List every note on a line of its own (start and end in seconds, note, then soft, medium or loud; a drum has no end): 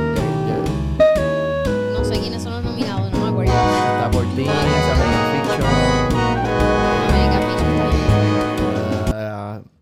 0.00 0.16 D#2 medium
0.00 0.14 A#3 medium
0.00 0.14 C#4 medium
0.00 0.14 D#4 medium
0.00 0.13 E4 medium
0.00 0.14 G4 medium
0.00 0.21 A#4 medium
0.16 0.65 B1 loud
0.16 0.51 D#3 medium
0.16 0.51 G3 medium
0.16 0.51 C#4 medium
0.16 0.52 E4 medium
0.16 0.68 G4 medium
0.16 hi-hat pedal medium
0.16 ride medium
0.49 0.65 E3 medium
0.49 0.65 A#3 medium
0.49 0.65 C#4 medium
0.49 0.65 D#4 medium
0.49 0.65 G4 medium
0.65 0.96 C#2 medium
0.65 1.00 D#3 soft
0.65 1.01 G3 medium
0.65 1.01 C#4 soft
0.65 1.02 E4 medium
0.65 ride medium
0.98 1.19 D#5 loud
0.98 muted upright bass stroke soft
0.98 snare medium
1.15 1.63 D#2 medium
1.15 1.50 D#3 medium
1.15 1.51 G3 medium
1.15 1.51 C#4 medium
1.15 1.51 E4 medium
1.15 1.68 C#5 loud
1.15 hi-hat pedal medium
1.15 ride medium
1.65 2.13 G#2 loud
1.65 1.99 G#2 soft
1.65 2.00 F#3 soft
1.65 2.00 B3 soft
1.65 2.01 D#4 medium
1.65 2.15 B4 loud
1.65 snare soft
1.65 ride medium
1.98 2.13 F#3 medium
1.98 2.13 A#3 medium
1.98 2.13 B3 medium
1.98 2.13 D#4 medium
1.98 2.13 G#4 medium
1.98 kick medium
2.14 2.62 F#2 loud
2.14 2.48 G#2 medium
2.14 2.49 F#3 medium
2.14 2.49 B3 medium
2.14 2.49 D#4 medium
2.14 hi-hat pedal medium
2.14 ride medium
2.63 2.98 G#2 medium
2.63 3.12 B2 medium
2.63 2.98 F#3 medium
2.63 2.99 B3 medium
2.63 2.99 D#4 medium
2.80 snare medium
2.97 floor tom medium
3.12 3.47 G#2 medium
3.12 3.61 A#2 loud
3.12 3.42 F#3 medium
3.12 3.48 F#3 medium
3.12 3.42 A#3 medium
3.12 3.43 B3 medium
3.12 3.48 B3 medium
3.12 3.43 D#4 medium
3.12 3.48 D#4 medium
3.12 3.43 G#4 medium
3.12 snare medium
3.12 hi-hat pedal medium
3.45 4.08 B3 loud
3.45 4.08 D#4 loud
3.45 4.09 D#4 loud
3.45 4.08 F#4 loud
3.45 4.09 G#4 loud
3.45 4.09 B4 loud
3.45 4.09 F#5 loud
3.45 kick medium
3.45 crash medium
3.62 3.97 G#2 soft
3.62 4.11 G#2 medium
3.62 9.11 D#3 medium
3.62 9.11 F#3 medium
3.62 3.97 F#3 medium
3.62 9.11 G#3 medium
3.62 3.98 B3 soft
3.62 3.98 D#4 medium
3.62 9.11 F#4 loud
4.12 4.60 F#2 medium
4.12 4.46 G#2 medium
4.12 4.46 F#3 medium
4.12 4.47 B3 medium
4.12 4.47 D#4 medium
4.12 hi-hat pedal medium
4.12 ride medium
4.45 4.61 B2 medium
4.45 4.61 D#3 medium
4.45 4.61 G#3 medium
4.45 4.62 F#4 medium
4.45 4.62 B4 medium
4.45 4.62 D#5 medium
4.45 4.62 G#5 loud
4.45 ride medium
4.62 5.10 D#2 medium
4.62 4.96 G#2 medium
4.62 4.95 D#3 loud
4.62 4.94 F#3 medium
4.62 4.97 F#3 medium
4.62 4.95 B3 loud
4.62 4.97 B3 medium
4.62 4.97 D#4 medium
4.62 4.96 G#4 loud
4.62 4.96 D#5 loud
4.62 4.96 F#5 loud
4.62 4.96 B5 loud
4.62 ride medium
4.95 5.41 D#3 medium
4.95 5.41 F#3 loud
4.95 5.41 A#3 loud
4.95 5.42 G#4 loud
4.95 5.42 D#5 loud
4.95 5.42 F#5 medium
4.95 5.42 A#5 loud
4.95 kick loud
4.95 crash loud
5.10 5.59 B1 loud
5.10 5.45 G#2 medium
5.10 5.45 F#3 medium
5.10 5.46 B3 medium
5.10 5.46 D#4 medium
5.10 hi-hat pedal medium
5.44 5.52 B2 medium
5.44 5.52 D#3 medium
5.44 5.52 G#3 loud
5.44 5.54 F#4 medium
5.44 5.54 B4 medium
5.44 5.54 D#5 medium
5.44 5.54 G#5 medium
5.44 snare medium
5.44 ride medium
5.60 6.08 G#1 medium
5.60 5.94 G#2 medium
5.60 6.08 D#3 loud
5.60 5.95 F#3 soft
5.60 6.08 F#3 loud
5.60 5.95 B3 medium
5.60 6.08 B3 loud
5.60 5.96 D#4 medium
5.60 6.08 G#4 loud
5.60 6.08 D#5 loud
5.60 6.08 F#5 loud
5.60 6.08 B5 loud
5.60 ride medium
6.10 6.58 A#1 loud
6.10 6.44 G#2 medium
6.10 6.44 F#3 medium
6.10 6.34 A#3 medium
6.10 6.45 B3 medium
6.10 6.45 D#4 medium
6.10 6.35 B4 loud
6.10 6.35 A#5 loud
6.10 hi-hat pedal medium
6.10 ride medium
6.14 6.35 F#4 loud
6.14 6.35 D#5 loud
6.36 6.44 G5 medium
6.43 7.09 B2 loud
6.43 7.10 D#3 loud
6.43 7.09 G#3 loud
6.43 7.11 F#4 loud
6.43 7.11 B4 loud
6.43 7.10 D#5 medium
6.43 7.10 G#5 loud
6.43 snare soft
6.58 6.76 B1 medium
6.58 6.93 G#2 medium
6.58 6.94 F#3 medium
6.58 6.94 B3 medium
6.58 6.95 D#4 medium
6.58 ride medium
6.76 6.92 G#1 medium
6.93 7.08 F#1 medium
7.08 7.39 C#2 loud
7.08 7.43 G#2 medium
7.08 7.44 F#3 medium
7.08 7.59 B3 medium
7.08 7.44 B3 medium
7.08 7.59 D#4 medium
7.08 7.44 D#4 medium
7.08 7.60 D#4 medium
7.08 7.59 F#4 medium
7.08 7.60 G#4 medium
7.08 7.60 B4 medium
7.08 7.60 F#5 loud
7.08 hi-hat pedal medium
7.08 ride medium
7.41 muted upright bass stroke soft
7.41 ride medium
7.58 8.06 D#2 loud
7.58 7.93 G#2 soft
7.58 7.94 F#3 soft
7.58 7.91 F#3 medium
7.58 7.91 B3 medium
7.58 7.94 B3 medium
7.58 7.93 B3 medium
7.58 7.90 D#4 medium
7.58 7.94 D#4 medium
7.58 7.93 F#4 medium
7.58 7.92 G#4 medium
7.58 7.92 D#5 loud
7.58 ride medium
7.91 8.87 F#3 medium
7.91 8.87 B3 medium
7.91 8.88 B3 medium
7.91 8.86 D#4 medium
7.91 8.88 F#4 medium
7.91 8.88 G#4 medium
7.91 8.88 D#5 loud
7.91 kick loud
7.91 crash loud
8.08 8.38 G#2 medium
8.08 8.42 G#2 medium
8.08 8.43 F#3 medium
8.08 8.43 B3 medium
8.08 8.43 D#4 medium
8.08 hi-hat pedal medium
8.41 muted upright bass stroke soft
8.41 ride medium
8.57 9.06 F#2 medium
8.57 8.92 G#2 medium
8.57 8.92 F#3 medium
8.57 8.93 B3 medium
8.57 8.93 D#4 medium
8.57 ride medium
8.74 snare soft
8.91 snare soft
9.06 9.11 C#2 loud
9.06 9.11 G#2 medium
9.06 9.11 F#3 medium
9.06 9.11 B3 medium
9.06 hi-hat pedal medium
9.06 ride medium